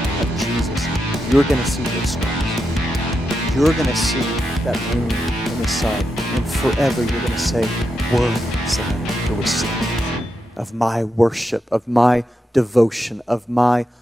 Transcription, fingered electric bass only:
X:1
M:4/4
L:1/8
Q:1/4=166
K:Em
V:1 name="Fingered electric bass" clef=bass
E,,, E,,, ^A,,, E,,, E,,, =A,,, E,,, E,,, | E,,, E,,, ^A,,, E,,, E,,, =A,,, E,,, E,,, | E,,, E,,, ^A,,, E,,, E,,, =A,,, ^A,,,2 | E,,, E,,, ^A,,, E,,, E,,, =A,,, E,,, E,,, |
E,,, E,,, ^A,,, E,,, E,,, =A,,, E,,, E,,, | E,,, E,,, ^A,,, E,,, E,,, =A,,, E,,, E,,, | E,,, E,,, ^A,,, E,,, E,,, =A,,, ^A,,, E,,, | z8 |]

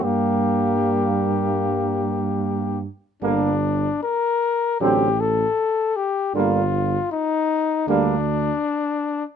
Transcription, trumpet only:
X:1
M:4/4
L:1/8
Q:1/4=78
K:Gm
V:1 name="Trumpet"
G6- G z | D2 B2 G A2 G | F2 E2 D4 |]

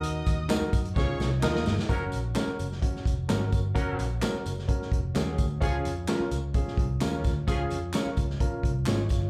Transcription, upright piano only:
X:1
M:4/4
L:1/8
Q:1/4=129
K:Gblyd
V:1 name="Upright piano"
[EGB] z [EGB] z [DFA] z [EFB] z | [DGB] z [DGB] z [DGd] z [DGB] z | [DGB] z [DGB] z [DGB] z [DGA] z | [DFA] z [DFB] z [DFA] z [DFB] z |
[DFA] z [DFB] z [DFB] z e [Fd] |]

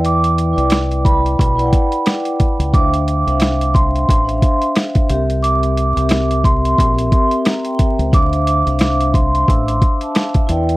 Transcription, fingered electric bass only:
X:1
M:4/4
L:1/16
Q:"Swing 16ths" 1/4=89
K:Dm
V:1 name="Fingered electric bass" clef=bass
E,,3 C,,4- C,, =B,,,2 z4 z ^C,, | D,,3 C,,4- C,, A,,,2 z4 C,,2- | C,,3 C,,4- C,, B,,,2 z4 z ^C,, | D,,3 C,,4- C,, A,,,2 z4 E,,2 |]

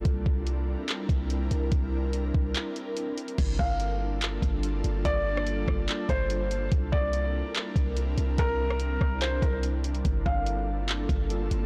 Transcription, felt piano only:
X:1
M:4/4
L:1/8
Q:1/4=144
K:Gdor
V:1 name="Felt piano"
z8 | z8 | z f3 z4 | d4- d c3 |
z d3 z4 | B4 c B z2 | z f3 z4 |]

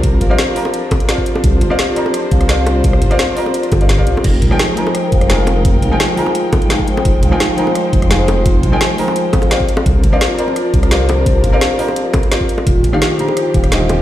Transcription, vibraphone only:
X:1
M:4/4
L:1/16
Q:1/4=171
K:Fdor
V:1 name="Vibraphone"
z2 f2 z8 F z3 | F2 z2 G2 F2 z2 f2 z4 | z4 F z3 F2 z2 G2 F2 | F2 z2 A2 c2 z2 f2 z4 |
z4 F2 z2 F2 z4 c2 | z2 f2 z8 F2 z2 | F2 z2 A2 c2 z8 | z4 F2 z2 F2 z2 G2 c2 |
z2 f2 z8 F2 z2 | F2 z2 G2 c2 z8 |]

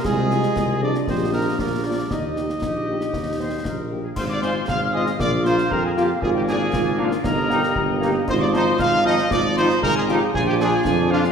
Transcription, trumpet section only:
X:1
M:2/4
L:1/16
Q:1/4=117
K:Eb
V:1 name="Trumpet section"
A6 d2 | c2 B2 B2 d2 | e8- | e6 z2 |
c d c2 f2 e2 | d2 c2 B A G2 | A G A4 F2 | B6 z2 |
c d c2 f2 e2 | d2 c2 B A G2 | A G A4 F2 |]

